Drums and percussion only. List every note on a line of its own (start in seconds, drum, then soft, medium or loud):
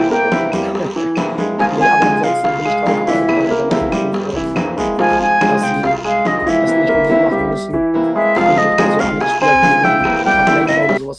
0.11 high bongo soft
0.11 high conga soft
0.32 high bongo soft
0.32 high conga loud
0.32 short guiro medium
0.52 high bongo soft
0.52 high conga medium
0.52 short guiro medium
0.52 claves medium
0.75 high bongo medium
0.75 high conga soft
0.75 long guiro medium
0.95 high conga soft
1.16 high bongo medium
1.16 low bongo medium
1.16 high conga medium
1.16 short guiro medium
1.16 claves medium
1.38 high bongo soft
1.38 high conga medium
1.38 short guiro medium
1.59 high bongo medium
1.59 high conga soft
1.59 long guiro medium
1.81 high conga soft
2.02 high bongo soft
2.02 high conga loud
2.02 short guiro medium
2.02 claves medium
2.23 high conga soft
2.23 short guiro medium
2.44 high bongo medium
2.44 high conga soft
2.44 long guiro medium
2.65 high conga soft
2.65 claves medium
2.86 high bongo medium
2.86 low bongo medium
2.86 high conga medium
2.86 short guiro medium
3.07 high conga soft
3.07 short guiro medium
3.28 high bongo medium
3.28 high conga soft
3.28 long guiro medium
3.28 claves medium
3.50 high bongo soft
3.50 high conga soft
3.71 high bongo medium
3.71 high conga loud
3.71 short guiro medium
3.92 high bongo soft
3.92 high conga medium
3.92 short guiro medium
3.92 claves medium
4.14 high bongo medium
4.14 high conga soft
4.14 long guiro medium
4.35 high conga soft
4.56 high bongo medium
4.56 low bongo medium
4.56 high conga medium
4.56 short guiro medium
4.56 claves medium
4.78 high bongo soft
4.78 short guiro medium
4.99 high bongo medium
4.99 high conga soft
4.99 long guiro medium
5.20 high conga soft
5.41 high bongo medium
5.41 high conga loud
5.41 short guiro medium
5.41 claves medium
5.62 high conga soft
5.62 short guiro medium
5.83 high bongo medium
5.83 high conga soft
5.83 long guiro medium
6.04 high conga soft
6.04 claves medium
6.25 high bongo medium
6.25 low bongo medium
6.25 high conga medium
6.25 short guiro medium
6.47 high conga soft
6.47 short guiro medium
8.36 high bongo medium
8.36 high conga soft
8.36 long guiro medium
8.57 high bongo soft
8.57 high conga soft
8.78 high bongo medium
8.78 high conga loud
8.78 short guiro medium
8.78 claves medium
8.99 short guiro medium
9.20 high bongo medium
9.20 high conga soft
9.20 long guiro medium
9.41 high bongo soft
9.41 high conga soft
9.41 claves medium
9.62 high bongo soft
9.62 low bongo medium
9.62 high conga medium
9.62 short guiro medium
9.83 high bongo soft
9.83 high conga medium
9.83 short guiro medium
10.04 high bongo medium
10.04 high conga soft
10.04 long guiro medium
10.04 claves medium
10.26 high bongo soft
10.26 high conga soft
10.47 high bongo medium
10.47 high conga loud
10.47 short guiro medium
10.67 high conga soft
10.67 low conga medium
10.67 short guiro medium
10.67 claves medium
10.89 high bongo medium
10.89 high conga soft
10.89 long guiro medium